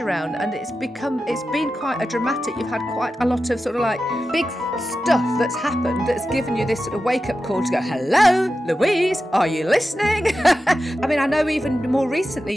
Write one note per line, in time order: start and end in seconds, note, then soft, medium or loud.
0.00 0.30 D3 medium
0.00 0.13 A4 medium
0.00 0.13 F#5 medium
0.00 0.13 A5 medium
0.15 0.25 F#5 medium
0.27 0.36 G#5 medium
0.36 0.53 F#3 soft
0.36 0.53 A3 soft
0.36 0.95 F#4 medium
0.36 0.95 D5 medium
0.36 0.98 F#5 medium
0.67 0.93 A2 medium
0.98 1.15 F#3 soft
0.98 1.15 A3 soft
0.98 1.16 F#4 soft
0.98 1.16 A4 medium
0.98 1.17 A5 medium
1.18 1.29 G#4 medium
1.18 1.30 G#5 medium
1.29 1.55 D#3 medium
1.29 1.48 C5 medium
1.29 1.48 C6 loud
1.48 1.60 B4 medium
1.48 1.60 B5 loud
1.61 1.78 F#3 soft
1.61 1.78 A3 soft
1.61 1.78 F#4 medium
1.61 1.79 C5 medium
1.61 1.79 C6 medium
1.81 1.92 D#5 medium
1.81 1.92 D#6 medium
1.93 2.19 E3 medium
1.93 2.11 C#5 medium
1.93 2.11 C#6 loud
2.13 2.23 B4 medium
2.13 2.24 B5 loud
2.24 2.41 G#3 soft
2.24 2.40 D4 soft
2.24 2.41 F#4 medium
2.24 2.42 D5 medium
2.24 2.42 D6 loud
2.44 2.64 C#5 medium
2.44 2.64 A5 medium
2.44 2.65 C#6 medium
2.55 2.81 A2 medium
2.67 2.76 A5 medium
2.77 2.86 B5 medium
2.86 3.03 A3 medium
2.86 3.03 C#4 medium
2.86 3.04 E4 medium
2.86 3.45 A4 medium
2.86 3.45 E5 medium
2.86 3.48 A5 medium
3.18 3.44 E2 medium
3.49 3.65 A3 medium
3.49 3.66 C#4 medium
3.49 3.66 E4 medium
3.78 4.05 C#3 medium
3.78 3.96 C#5 medium
3.78 3.97 C#6 loud
3.98 4.10 B4 medium
3.98 4.10 B5 loud
4.09 4.27 G#3 soft
4.09 4.27 B3 medium
4.09 4.27 E4 medium
4.09 4.28 C#5 medium
4.09 4.29 C#6 loud
4.29 4.41 E5 medium
4.29 4.41 E6 loud
4.41 4.68 F#2 medium
4.41 4.59 C#5 medium
4.41 4.60 C#6 loud
4.60 4.72 B4 medium
4.60 4.72 B5 loud
4.73 4.90 F#3 soft
4.73 4.90 A#3 soft
4.73 4.90 E4 medium
4.73 4.90 A#4 medium
4.73 4.91 A#5 loud
4.92 5.03 C#5 medium
4.92 5.04 C#6 loud
5.03 5.30 B2 medium
5.03 5.22 B4 medium
5.03 5.22 B5 loud
5.23 5.35 A4 medium
5.23 5.35 A5 loud
5.35 5.52 F#3 medium
5.35 5.53 A3 medium
5.35 5.53 D#4 medium
5.35 5.53 B4 medium
5.35 5.54 B5 loud
5.54 5.66 D#5 medium
5.54 5.66 D#6 medium
5.66 5.93 E2 medium
5.66 5.85 C#5 medium
5.66 5.85 C#6 loud
5.86 5.97 B4 medium
5.86 5.98 B5 loud
5.99 6.16 E3 medium
5.99 6.15 G#3 soft
5.99 6.16 E4 medium
5.99 6.16 G#4 medium
5.99 6.17 G#5 loud
6.18 6.29 E4 medium
6.18 6.29 E5 medium
6.29 6.54 F#1 medium
6.29 6.54 F#2 medium
6.29 6.47 A#4 medium
6.29 6.47 A#5 loud
6.48 6.59 G#4 medium
6.48 6.60 G#5 loud
6.59 6.84 C#1 medium
6.59 6.84 C#2 medium
6.59 6.78 A#4 medium
6.59 6.79 A#5 medium
6.78 6.91 C#5 medium
6.78 6.91 C#6 loud
6.91 7.08 E3 soft
6.91 7.08 F#3 soft
6.91 7.08 C#4 soft
6.91 7.09 A#4 medium
6.91 7.10 A#5 loud
7.10 7.22 F#4 medium
7.10 7.22 F#5 medium
7.23 7.48 F#1 medium
7.23 7.47 F#2 medium
7.23 7.41 G#4 medium
7.23 7.42 G#5 medium
7.42 7.54 A#4 medium
7.42 7.54 A#5 medium
7.53 7.80 B2 medium
7.53 8.44 B4 medium
7.53 8.44 G#5 medium
7.53 8.47 B5 medium
7.84 8.01 E3 soft
7.84 8.02 G#3 soft
7.84 8.02 B3 soft
8.15 8.42 B2 medium
8.48 8.65 D#3 soft
8.48 8.65 F#3 soft
8.48 8.65 B3 soft
8.48 8.66 B4 medium
8.48 8.66 G#5 medium
8.67 8.79 A4 soft
8.67 8.78 F#5 medium
8.79 9.04 E3 medium
8.79 8.99 G#4 soft
8.79 8.97 B4 medium
8.79 8.98 F#5 medium
8.99 9.10 G#4 medium
8.99 9.11 E5 medium
9.11 9.35 F#3 medium
9.11 9.29 F#4 medium
9.11 9.36 A4 medium
9.11 9.29 D#5 medium
9.31 9.42 E4 medium
9.31 9.42 C#5 medium
9.42 9.67 E3 medium
9.42 9.60 E4 medium
9.42 9.68 G#4 medium
9.42 9.61 B4 medium
9.61 9.72 F#4 medium
9.61 9.73 D#5 medium
9.72 9.97 C#3 medium
9.72 9.91 E4 soft
9.72 9.92 C#5 medium
9.91 10.94 D#4 medium
9.91 10.98 B4 medium
10.02 10.29 D#2 medium
10.02 10.29 D#3 medium
10.34 10.52 F#3 soft
10.34 10.52 A3 soft
10.34 10.52 B3 soft
10.66 10.93 E2 medium
10.66 10.93 E3 medium
10.98 11.15 E3 soft
10.98 11.15 G#3 soft
10.98 11.16 G#4 medium
10.98 11.17 E5 medium
11.17 11.29 F#4 medium
11.17 11.28 D#5 medium
11.29 11.54 C#2 medium
11.29 11.54 C#3 medium
11.29 11.47 G#4 medium
11.29 11.48 D#5 medium
11.48 11.60 E4 soft
11.48 11.60 C#5 medium
11.61 11.86 G#1 medium
11.61 11.86 G#2 medium
11.61 11.79 D#4 medium
11.61 11.80 B4 medium
11.81 11.92 C#4 medium
11.81 11.93 A4 medium
11.92 12.09 E3 soft
11.92 12.10 G#3 soft
11.92 12.11 C#4 medium
11.92 12.11 G#4 medium
12.11 12.23 D#4 medium
12.11 12.23 B4 medium
12.24 12.49 C#2 medium
12.24 12.49 C#3 medium
12.24 12.42 C#4 soft
12.24 12.43 A4 medium
12.44 12.51 C4 medium
12.44 12.51 G#4 medium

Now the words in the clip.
around and it's become it's been quite a dramatic you've had quite a lot of sort of like big stuff that's happened that's given you this sort of wake up call to go hello louise are you listening? I mean i know even more recently